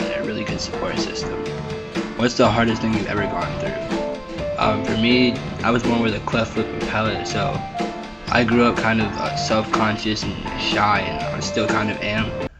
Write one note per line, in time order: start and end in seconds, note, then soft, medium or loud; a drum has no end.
0.00 0.21 A2 medium
0.00 0.22 D3 medium
0.00 2.38 F3 medium
0.00 0.21 A3 medium
0.00 2.39 A3 medium
0.00 2.39 D4 medium
0.00 0.21 F4 medium
0.00 2.38 A4 medium
0.00 0.22 D5 loud
0.00 2.39 D5 medium
0.00 snare loud
0.22 0.69 C5 loud
0.22 muted clean electric guitar stroke soft
0.22 ride medium
0.22 tambourine medium
0.48 0.67 D1 loud
0.48 muted clean electric guitar stroke soft
0.48 kick loud
0.48 ride medium
0.71 1.28 D1 medium
0.71 0.97 A2 medium
0.71 0.97 D3 medium
0.71 0.97 A3 medium
0.71 0.97 F4 loud
0.71 0.83 A#4 medium
0.71 ride medium
0.71 tambourine medium
0.86 snare soft
0.95 1.04 A4 medium
0.95 muted clean electric guitar stroke soft
0.95 snare loud
0.95 ride medium
0.95 tambourine medium
1.02 1.11 G4 medium
1.09 2.18 A4 medium
1.09 snare soft
1.21 1.45 A2 medium
1.21 1.46 D3 medium
1.21 1.46 A3 medium
1.21 1.46 F4 loud
1.21 kick medium
1.21 ride medium
1.44 1.65 D2 medium
1.44 muted clean electric guitar stroke soft
1.44 ride loud
1.44 tambourine medium
1.58 kick medium
1.68 kick medium
1.68 ride medium
1.68 tambourine medium
1.72 muted clean electric guitar stroke soft
1.92 2.19 A2 medium
1.92 2.19 D3 medium
1.92 snare loud
1.92 ride medium
1.92 tambourine medium
1.96 2.20 A3 medium
1.96 2.20 F4 medium
2.17 ride medium
2.17 tambourine medium
2.21 muted clean electric guitar stroke soft
2.42 2.62 D1 loud
2.42 6.29 E3 medium
2.42 12.47 A3 medium
2.42 6.28 C4 medium
2.42 12.47 A4 medium
2.42 6.29 C5 medium
2.42 muted clean electric guitar stroke soft
2.42 kick loud
2.42 ride medium
2.66 3.24 D1 medium
2.66 2.92 C4 medium
2.66 2.92 E4 medium
2.66 2.93 A4 medium
2.66 ride medium
2.66 tambourine medium
2.70 2.92 A3 medium
2.90 muted clean electric guitar stroke soft
2.90 snare loud
2.90 ride medium
2.90 tambourine medium
3.17 3.41 A3 medium
3.17 3.41 C4 medium
3.17 3.41 E4 loud
3.17 3.41 A4 medium
3.17 3.30 E5 loud
3.17 kick medium
3.17 ride medium
3.29 3.43 F5 loud
3.39 3.59 D2 medium
3.39 3.67 D5 loud
3.39 muted clean electric guitar stroke soft
3.39 ride loud
3.39 tambourine medium
3.53 kick medium
3.64 3.92 E5 loud
3.64 muted clean electric guitar stroke medium
3.64 kick medium
3.64 ride medium
3.64 tambourine medium
3.80 snare soft
3.88 4.14 A3 medium
3.88 4.13 C4 medium
3.88 4.13 E4 medium
3.88 4.13 A4 loud
3.88 4.16 D5 loud
3.88 snare loud
3.88 ride medium
3.88 tambourine medium
4.12 4.38 C5 medium
4.12 muted clean electric guitar stroke soft
4.12 ride medium
4.12 tambourine medium
4.27 snare soft
4.38 4.56 D1 loud
4.38 4.51 D5 loud
4.38 muted clean electric guitar stroke soft
4.38 kick loud
4.38 ride medium
4.38 tambourine soft
4.61 5.18 D1 medium
4.61 4.85 A3 medium
4.61 4.86 C4 medium
4.61 4.86 E4 medium
4.61 4.86 A4 loud
4.61 5.56 E5 loud
4.61 kick medium
4.61 ride medium
4.61 tambourine medium
4.85 muted clean electric guitar stroke soft
4.85 snare loud
4.85 ride medium
4.85 tambourine medium
5.09 5.34 A3 medium
5.09 5.35 C4 medium
5.09 5.35 E4 medium
5.09 5.35 A4 loud
5.09 kick medium
5.09 ride medium
5.09 tambourine soft
5.33 5.52 D2 medium
5.33 muted clean electric guitar stroke soft
5.33 ride loud
5.33 tambourine medium
5.47 kick medium
5.59 5.82 G1 medium
5.59 muted clean electric guitar stroke soft
5.59 kick medium
5.59 ride medium
5.59 tambourine medium
5.83 6.06 E1 medium
5.83 6.08 A3 medium
5.83 6.08 C4 medium
5.83 6.07 E4 medium
5.83 6.08 A4 medium
5.83 snare loud
5.83 ride medium
5.83 tambourine loud
5.97 snare soft
6.07 6.30 D1 medium
6.07 muted clean electric guitar stroke soft
6.07 ride medium
6.07 tambourine medium
6.32 6.51 D1 medium
6.32 10.18 F3 medium
6.32 10.19 D4 medium
6.32 8.25 D5 medium
6.32 muted clean electric guitar stroke soft
6.32 kick loud
6.32 ride medium
6.55 7.12 D1 medium
6.55 6.79 A2 medium
6.55 6.80 D3 medium
6.55 6.80 A3 medium
6.55 6.81 F4 medium
6.55 ride medium
6.55 tambourine medium
6.80 muted clean electric guitar stroke soft
6.80 snare loud
6.80 ride medium
6.80 tambourine medium
7.05 7.29 A2 medium
7.05 7.29 D3 medium
7.05 7.30 A3 medium
7.05 7.30 F4 loud
7.05 7.16 F5 medium
7.05 kick medium
7.05 ride medium
7.15 7.29 G5 loud
7.28 7.48 D2 medium
7.28 7.49 F5 loud
7.28 muted clean electric guitar stroke soft
7.28 ride medium
7.28 tambourine medium
7.42 kick medium
7.49 7.74 G5 loud
7.49 tambourine medium
7.54 muted clean electric guitar stroke medium
7.54 kick medium
7.54 ride medium
7.74 7.99 F5 medium
7.74 tambourine medium
7.78 8.04 A2 medium
7.78 8.04 D3 medium
7.78 8.04 A3 medium
7.78 8.03 F4 medium
7.78 snare loud
7.78 ride medium
8.01 muted clean electric guitar stroke soft
8.01 ride medium
8.01 tambourine medium
8.26 8.46 D1 loud
8.26 10.20 C5 medium
8.26 muted clean electric guitar stroke soft
8.26 kick loud
8.26 ride medium
8.51 9.07 D1 medium
8.51 8.75 A2 medium
8.51 8.75 D3 medium
8.51 8.75 A3 loud
8.51 8.76 F4 medium
8.51 ride medium
8.51 tambourine medium
8.75 muted clean electric guitar stroke soft
8.75 snare loud
8.75 ride medium
8.75 tambourine medium
9.00 9.22 A2 medium
9.00 9.23 D3 medium
9.00 9.23 A3 medium
9.00 9.23 F4 medium
9.00 9.14 G5 medium
9.00 kick medium
9.00 ride medium
9.13 9.27 A5 loud
9.24 9.43 D2 medium
9.24 9.50 F5 loud
9.24 muted clean electric guitar stroke soft
9.24 ride loud
9.24 tambourine medium
9.37 kick medium
9.48 9.74 G5 loud
9.48 muted clean electric guitar stroke soft
9.48 kick medium
9.48 ride medium
9.48 tambourine medium
9.64 snare soft
9.72 9.96 A2 medium
9.72 9.96 D3 medium
9.72 9.95 A3 medium
9.72 9.96 F4 medium
9.72 9.97 F5 medium
9.72 snare loud
9.72 ride loud
9.72 tambourine medium
9.97 muted clean electric guitar stroke soft
9.97 ride medium
9.97 tambourine medium
10.22 10.41 D1 loud
10.22 12.47 E3 medium
10.22 12.47 C4 medium
10.22 12.16 C5 medium
10.22 muted clean electric guitar stroke soft
10.22 kick loud
10.22 ride medium
10.46 11.03 D1 medium
10.46 10.69 A3 medium
10.46 10.68 C4 medium
10.46 10.69 E4 medium
10.46 10.69 A4 medium
10.46 ride medium
10.46 tambourine medium
10.60 snare soft
10.70 muted clean electric guitar stroke medium
10.70 snare loud
10.70 ride medium
10.70 tambourine medium
10.93 11.17 A3 medium
10.93 11.18 C4 medium
10.93 11.18 E4 medium
10.93 11.18 A4 loud
10.93 kick medium
10.93 ride medium
11.00 11.13 E5 medium
11.11 11.26 F5 medium
11.18 11.40 D2 medium
11.18 muted clean electric guitar stroke soft
11.18 ride loud
11.18 tambourine medium
11.24 11.75 D5 loud
11.32 kick medium
11.42 muted clean electric guitar stroke medium
11.42 kick medium
11.42 ride medium
11.42 tambourine medium
11.57 snare soft
11.68 11.91 A3 medium
11.68 11.91 C4 medium
11.68 11.91 E4 medium
11.68 11.91 A4 loud
11.68 snare loud
11.68 ride medium
11.68 tambourine medium
11.73 11.95 C5 loud
11.82 snare soft
11.92 12.47 C5 loud
11.92 muted clean electric guitar stroke soft
11.92 ride medium
11.92 tambourine medium
12.16 12.36 D1 loud
12.16 12.47 D5 medium
12.16 muted clean electric guitar stroke soft
12.16 kick loud
12.16 ride medium
12.40 12.47 D1 medium
12.40 12.47 A3 medium
12.40 12.47 C4 medium
12.40 12.47 E4 medium
12.40 12.47 A4 loud
12.40 kick medium
12.40 ride medium
12.40 tambourine medium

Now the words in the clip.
and they're a really good support system. What's the hardest thing you've ever gone through? Um, for me, I was born with a cleft lip and palate, so I grew up kind of uh, self-conscious and shy, and I still kind of am.